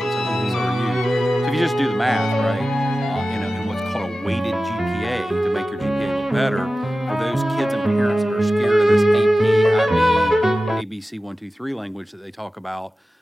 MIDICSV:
0, 0, Header, 1, 5, 480
1, 0, Start_track
1, 0, Key_signature, 3, "minor"
1, 0, Tempo, 514580
1, 9, Time_signature, 2, 2, 24, 8
1, 1930, Tempo, 542005
1, 4330, Tempo, 509771
1, 7210, Tempo, 519031
1, 9964, End_track
2, 0, Start_track
2, 0, Title_t, "Violin"
2, 0, Program_c, 0, 40
2, 9, Note_on_c, 0, 88, 87
2, 497, Note_on_c, 0, 86, 69
2, 511, Note_off_c, 0, 88, 0
2, 844, Note_off_c, 0, 86, 0
2, 849, Note_on_c, 0, 85, 64
2, 963, Note_on_c, 0, 83, 73
2, 977, Note_off_c, 0, 85, 0
2, 1325, Note_off_c, 0, 83, 0
2, 1341, Note_on_c, 0, 80, 56
2, 1386, Note_off_c, 0, 80, 0
2, 1931, Note_on_c, 0, 78, 70
2, 2164, Note_on_c, 0, 73, 57
2, 2177, Note_off_c, 0, 78, 0
2, 2400, Note_off_c, 0, 73, 0
2, 2405, Note_on_c, 0, 80, 67
2, 2770, Note_on_c, 0, 77, 54
2, 2783, Note_off_c, 0, 80, 0
2, 2892, Note_on_c, 0, 78, 53
2, 2905, Note_off_c, 0, 77, 0
2, 3384, Note_off_c, 0, 78, 0
2, 4099, Note_on_c, 0, 81, 44
2, 4272, Note_off_c, 0, 81, 0
2, 4578, Note_on_c, 0, 80, 36
2, 4754, Note_off_c, 0, 80, 0
2, 5062, Note_on_c, 0, 81, 39
2, 5237, Note_off_c, 0, 81, 0
2, 5544, Note_on_c, 0, 81, 36
2, 5719, Note_off_c, 0, 81, 0
2, 6023, Note_on_c, 0, 80, 44
2, 6199, Note_off_c, 0, 80, 0
2, 6506, Note_on_c, 0, 80, 42
2, 6679, Note_off_c, 0, 80, 0
2, 6979, Note_on_c, 0, 80, 51
2, 7153, Note_off_c, 0, 80, 0
2, 7459, Note_on_c, 0, 80, 49
2, 7638, Note_off_c, 0, 80, 0
2, 7947, Note_on_c, 0, 76, 54
2, 8118, Note_off_c, 0, 76, 0
2, 8411, Note_on_c, 0, 76, 48
2, 8585, Note_off_c, 0, 76, 0
2, 8882, Note_on_c, 0, 76, 59
2, 9060, Note_off_c, 0, 76, 0
2, 9355, Note_on_c, 0, 76, 55
2, 9539, Note_off_c, 0, 76, 0
2, 9845, Note_on_c, 0, 79, 52
2, 9964, Note_off_c, 0, 79, 0
2, 9964, End_track
3, 0, Start_track
3, 0, Title_t, "Violin"
3, 0, Program_c, 1, 40
3, 10, Note_on_c, 1, 68, 52
3, 477, Note_off_c, 1, 68, 0
3, 492, Note_on_c, 1, 66, 49
3, 961, Note_off_c, 1, 66, 0
3, 975, Note_on_c, 1, 71, 57
3, 1441, Note_off_c, 1, 71, 0
3, 1446, Note_on_c, 1, 68, 50
3, 1920, Note_off_c, 1, 68, 0
3, 1935, Note_on_c, 1, 69, 54
3, 2398, Note_off_c, 1, 69, 0
3, 2403, Note_on_c, 1, 68, 43
3, 2881, Note_on_c, 1, 69, 43
3, 2894, Note_off_c, 1, 68, 0
3, 3329, Note_off_c, 1, 69, 0
3, 3393, Note_on_c, 1, 74, 46
3, 3632, Note_on_c, 1, 73, 38
3, 3646, Note_off_c, 1, 74, 0
3, 3870, Note_off_c, 1, 73, 0
3, 4106, Note_on_c, 1, 73, 39
3, 4275, Note_off_c, 1, 73, 0
3, 4568, Note_on_c, 1, 73, 37
3, 4748, Note_off_c, 1, 73, 0
3, 5052, Note_on_c, 1, 73, 41
3, 5231, Note_off_c, 1, 73, 0
3, 5530, Note_on_c, 1, 73, 39
3, 5712, Note_off_c, 1, 73, 0
3, 6019, Note_on_c, 1, 76, 47
3, 6197, Note_off_c, 1, 76, 0
3, 6493, Note_on_c, 1, 78, 48
3, 6672, Note_off_c, 1, 78, 0
3, 6976, Note_on_c, 1, 76, 51
3, 7151, Note_off_c, 1, 76, 0
3, 7450, Note_on_c, 1, 76, 51
3, 7633, Note_off_c, 1, 76, 0
3, 7946, Note_on_c, 1, 74, 56
3, 8118, Note_off_c, 1, 74, 0
3, 8421, Note_on_c, 1, 74, 53
3, 8590, Note_off_c, 1, 74, 0
3, 8890, Note_on_c, 1, 73, 62
3, 9064, Note_off_c, 1, 73, 0
3, 9364, Note_on_c, 1, 73, 54
3, 9543, Note_off_c, 1, 73, 0
3, 9836, Note_on_c, 1, 73, 54
3, 9964, Note_off_c, 1, 73, 0
3, 9964, End_track
4, 0, Start_track
4, 0, Title_t, "Viola"
4, 0, Program_c, 2, 41
4, 4, Note_on_c, 2, 68, 57
4, 228, Note_off_c, 2, 68, 0
4, 245, Note_on_c, 2, 64, 53
4, 320, Note_off_c, 2, 64, 0
4, 480, Note_on_c, 2, 66, 54
4, 974, Note_on_c, 2, 68, 46
4, 988, Note_off_c, 2, 66, 0
4, 1446, Note_off_c, 2, 68, 0
4, 1452, Note_on_c, 2, 68, 52
4, 1923, Note_off_c, 2, 68, 0
4, 1940, Note_on_c, 2, 61, 49
4, 2399, Note_on_c, 2, 59, 46
4, 2412, Note_off_c, 2, 61, 0
4, 2894, Note_on_c, 2, 57, 38
4, 2907, Note_off_c, 2, 59, 0
4, 3687, Note_off_c, 2, 57, 0
4, 3871, Note_on_c, 2, 61, 49
4, 4105, Note_on_c, 2, 64, 51
4, 4119, Note_off_c, 2, 61, 0
4, 4337, Note_on_c, 2, 65, 46
4, 4351, Note_off_c, 2, 64, 0
4, 4574, Note_on_c, 2, 66, 52
4, 4588, Note_off_c, 2, 65, 0
4, 4821, Note_on_c, 2, 68, 56
4, 4835, Note_off_c, 2, 66, 0
4, 5054, Note_off_c, 2, 68, 0
4, 5060, Note_on_c, 2, 66, 52
4, 5135, Note_off_c, 2, 66, 0
4, 5300, Note_on_c, 2, 61, 64
4, 5782, Note_on_c, 2, 56, 53
4, 5796, Note_off_c, 2, 61, 0
4, 6021, Note_on_c, 2, 59, 54
4, 6035, Note_off_c, 2, 56, 0
4, 6266, Note_on_c, 2, 60, 52
4, 6280, Note_off_c, 2, 59, 0
4, 6511, Note_on_c, 2, 63, 58
4, 6525, Note_off_c, 2, 60, 0
4, 6742, Note_off_c, 2, 63, 0
4, 6747, Note_on_c, 2, 64, 62
4, 6986, Note_on_c, 2, 61, 64
4, 7000, Note_off_c, 2, 64, 0
4, 7230, Note_on_c, 2, 56, 76
4, 7244, Note_off_c, 2, 61, 0
4, 7718, Note_on_c, 2, 68, 88
4, 7732, Note_off_c, 2, 56, 0
4, 8652, Note_on_c, 2, 69, 89
4, 8666, Note_off_c, 2, 68, 0
4, 9011, Note_on_c, 2, 73, 76
4, 9025, Note_off_c, 2, 69, 0
4, 9123, Note_off_c, 2, 73, 0
4, 9129, Note_on_c, 2, 71, 92
4, 9481, Note_off_c, 2, 71, 0
4, 9499, Note_on_c, 2, 69, 65
4, 9544, Note_off_c, 2, 69, 0
4, 9605, Note_on_c, 2, 66, 87
4, 9679, Note_off_c, 2, 66, 0
4, 9847, Note_on_c, 2, 64, 56
4, 9921, Note_off_c, 2, 64, 0
4, 9964, End_track
5, 0, Start_track
5, 0, Title_t, "Cello"
5, 0, Program_c, 3, 42
5, 15, Note_on_c, 3, 47, 52
5, 1896, Note_off_c, 3, 47, 0
5, 1924, Note_on_c, 3, 45, 46
5, 2369, Note_off_c, 3, 45, 0
5, 2399, Note_on_c, 3, 49, 43
5, 2884, Note_on_c, 3, 42, 37
5, 2897, Note_off_c, 3, 49, 0
5, 3682, Note_off_c, 3, 42, 0
5, 3864, Note_on_c, 3, 42, 46
5, 4233, Note_off_c, 3, 42, 0
5, 4333, Note_on_c, 3, 41, 49
5, 4712, Note_off_c, 3, 41, 0
5, 4813, Note_on_c, 3, 42, 40
5, 5193, Note_off_c, 3, 42, 0
5, 5295, Note_on_c, 3, 37, 51
5, 5676, Note_off_c, 3, 37, 0
5, 5772, Note_on_c, 3, 49, 48
5, 6154, Note_off_c, 3, 49, 0
5, 6260, Note_on_c, 3, 48, 49
5, 6636, Note_off_c, 3, 48, 0
5, 6734, Note_on_c, 3, 49, 55
5, 7110, Note_off_c, 3, 49, 0
5, 7216, Note_on_c, 3, 44, 62
5, 7597, Note_off_c, 3, 44, 0
5, 7707, Note_on_c, 3, 44, 61
5, 8080, Note_off_c, 3, 44, 0
5, 8178, Note_on_c, 3, 44, 65
5, 8547, Note_off_c, 3, 44, 0
5, 8647, Note_on_c, 3, 45, 69
5, 9022, Note_off_c, 3, 45, 0
5, 9122, Note_on_c, 3, 40, 66
5, 9504, Note_off_c, 3, 40, 0
5, 9608, Note_on_c, 3, 45, 63
5, 9964, Note_off_c, 3, 45, 0
5, 9964, End_track
0, 0, End_of_file